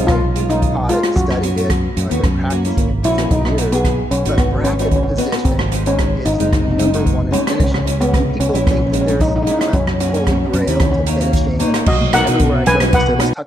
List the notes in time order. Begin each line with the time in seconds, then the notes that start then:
Already playing: B1 G#3 C#4 F4
0.07 F4, kick, cross-stick, closed hi-hat
0.36 G#3 C#4 F4, closed hi-hat
0.49 G#3 C#4 D#4 F4, closed hi-hat
0.62 kick, closed hi-hat
0.89 G#3 C#4 F4, closed hi-hat
1.03 cross-stick, closed hi-hat
1.16 F#2 F#4, kick, closed hi-hat
1.31 cross-stick
1.42 B3 C#4 F#4, closed hi-hat
1.56 B3 C#4 F#4, closed hi-hat
1.70 kick, cross-stick, closed hi-hat
1.97 F#2, closed hi-hat
2.09 D#2 B3 C#4 F#4, closed hi-hat
2.24 F#2, kick, cross-stick, closed hi-hat
2.50 A#3 C#4 F#4, closed hi-hat
2.64 A#3 C#4 E4, closed hi-hat
2.77 G#1, kick, closed hi-hat
3.03 A#1 A#3 C#4 E4 F#4, closed hi-hat
3.18 cross-stick, closed hi-hat
3.31 B1 D#4, kick, closed hi-hat
3.45 cross-stick
3.57 B3 D#4 F#4, closed hi-hat
3.71 B3 D#4 G#4, closed hi-hat
3.84 kick, cross-stick, closed hi-hat
4.11 B1 C#4, closed hi-hat
4.25 G#1 B3 D#4 F#4, closed hi-hat
4.37 B3, kick, cross-stick, closed hi-hat
4.64 B3 C#4 D#4 F#4, closed hi-hat
4.73 C#4
4.78 B3 C#4 D#4 F#4, closed hi-hat
4.89 C#4, kick, closed hi-hat
4.96 C#4
5.03 C#4
5.17 B3 D#4 F#4, closed hi-hat
5.32 cross-stick, closed hi-hat
5.45 G#1 C4, kick, closed hi-hat
5.59 cross-stick
5.71 G#3 C4 D#4, closed hi-hat
5.85 G#3 C#4 D#4 C5, closed hi-hat
5.99 kick, cross-stick, closed hi-hat
6.25 G#1 D#4, closed hi-hat
6.33 D#4
6.38 F#1 G#3 C4 D#4, closed hi-hat
6.48 D#4
6.53 D#4, kick, cross-stick, closed hi-hat
6.64 D#4
6.71 D#4
6.78 G#3 C4 D#4, closed hi-hat
6.86 D#4
6.92 G#3 C4 D#4 F#4, closed hi-hat
7.06 kick, closed hi-hat
7.31 G#3 C4 C#4 D#4, closed hi-hat
7.42 C#4
7.47 C#4, cross-stick, closed hi-hat
7.55 C#4
7.60 C#2 C#4, kick, closed hi-hat
7.72 C#4, cross-stick
7.79 C#4
7.84 G#3 C#4 E4, closed hi-hat
7.99 G#3 B3 C#4 E4, closed hi-hat
8.13 kick, cross-stick, closed hi-hat
8.39 C#2 C#4, closed hi-hat
8.49 G#3 C#4
8.54 A#1 C#4 E4, closed hi-hat
8.64 C#4, kick, cross-stick, closed hi-hat
8.71 C#4
8.79 C#4
8.87 C#4
8.92 G#3 C#4 F#4, closed hi-hat
9.01 C#4
9.06 G#3 C#4 E4, closed hi-hat
9.20 D#4, kick, closed hi-hat
9.28 D#4
9.36 D#4
9.43 G#3 C#4 D#4
9.47 E4, closed hi-hat
9.51 D#4
9.59 D#4, cross-stick, closed hi-hat
9.73 F#2 C#4, kick, closed hi-hat
9.87 cross-stick
9.99 A#3 C#4 F#4, closed hi-hat
10.09 C#4
10.13 A#3 C#4 F#4, closed hi-hat
10.24 C#4, kick, cross-stick, closed hi-hat
10.32 C#4
10.38 C#4
10.46 C#4
10.53 F#2 C#4, closed hi-hat
10.61 C#4
10.67 D#2 A#3 C#4 E4, closed hi-hat
10.76 C#4
10.80 C#4, kick, cross-stick, closed hi-hat
10.91 C#4
11.06 A#3 C#4 D#4, closed hi-hat
11.20 A#3 C#4 F#4, closed hi-hat
11.33 kick, closed hi-hat
11.59 A#3 C#4 D#4, closed hi-hat
11.74 cross-stick, closed hi-hat
11.86 B1 F#4 D#5, kick, crash
12.01 high conga
12.13 B3 D#4 F#4 A#4 F#5, cross-stick, closed hi-hat
12.27 B2 B3 D#4 F#4, closed hi-hat
12.39 kick, closed hi-hat
12.66 B1 B3 D#4 F#4 B4 G#5, closed hi-hat, low conga
12.80 B3 D#4 F#4, cross-stick, closed hi-hat
12.93 B4 F#5, kick, closed hi-hat
13.07 B2
13.19 B3 D#4 F#4, cross-stick, closed hi-hat, high conga